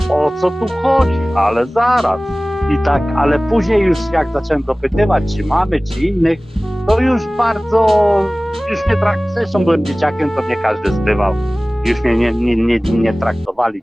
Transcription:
Already playing: grand piano F#3 A#3 C#4 D#4 G#4 A#4 C#5 D#5 F5, flugelhorn F#4
0.00 upright bass E2, brush sweep, snare, hi-hat pedal
0.66 flugelhorn A#4, snare
0.98 upright bass D#2, grand piano E3 A#3 C#4 G4 D#5, brush sweep, snare
1.97 flugelhorn G4, brush sweep, snare, hi-hat pedal
2.29 upright bass E2
2.61 upright bass D2
2.94 upright bass A#1, grand piano A#3 C#4 E5, flugelhorn D#4, brush sweep
3.64 flugelhorn E4
3.94 brush sweep, snare, hi-hat pedal
4.92 upright bass G#1, grand piano D#3 G#3 C#4 F#4 A#4, brush sweep
5.90 brush sweep, snare, hi-hat pedal
6.22 upright bass A#1
6.56 upright bass G1
6.63 flugelhorn F#4
6.88 upright bass D#2, brush sweep, snare
6.94 flugelhorn G#4
7.63 flugelhorn A#4
7.87 brush sweep, snare, hi-hat pedal
8.53 snare
8.59 flugelhorn C#5
8.86 upright bass F#2, brush sweep
9.53 grand piano F#3 B3 E4 A4
9.58 grand piano C#5
9.85 brush sweep, snare, hi-hat pedal
9.90 flugelhorn A4
10.84 upright bass B1, grand piano D#3, brush sweep, snare
10.88 grand piano G#3 C#4 F#4 B4, flugelhorn F#4
11.56 flugelhorn G#4
11.85 brush sweep, snare, hi-hat pedal
12.84 upright bass E2, grand piano E3 G#3 C#4, brush sweep, snare
12.88 grand piano F#4

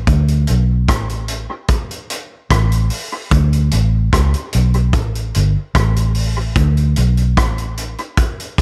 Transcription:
0.07 fingered electric bass D2, kick, closed hi-hat
0.28 closed hi-hat
0.47 fingered electric bass B1, closed hi-hat
0.89 fingered electric bass A1, kick, cross-stick, closed hi-hat
1.09 closed hi-hat
1.28 closed hi-hat
1.68 kick, closed hi-hat
1.91 closed hi-hat
2.10 closed hi-hat
2.50 fingered electric bass A1, kick, cross-stick, closed hi-hat
2.72 closed hi-hat
2.90 open hi-hat
3.31 fingered electric bass D2, kick, closed hi-hat
3.53 closed hi-hat
3.71 fingered electric bass A1, closed hi-hat
4.13 fingered electric bass C#2, kick, cross-stick, closed hi-hat
4.34 closed hi-hat
4.53 fingered electric bass B1, closed hi-hat
4.74 closed hi-hat
4.93 fingered electric bass A1, kick, closed hi-hat
5.15 closed hi-hat
5.34 fingered electric bass G1, closed hi-hat
5.75 fingered electric bass A1, kick, cross-stick, closed hi-hat
5.96 closed hi-hat
6.15 open hi-hat
6.56 fingered electric bass D2, kick, closed hi-hat
6.77 closed hi-hat
6.96 fingered electric bass B1, closed hi-hat
7.17 closed hi-hat
7.37 fingered electric bass A1, kick, cross-stick, closed hi-hat
7.58 closed hi-hat
7.77 closed hi-hat
7.98 closed hi-hat
8.17 kick, closed hi-hat
8.40 closed hi-hat

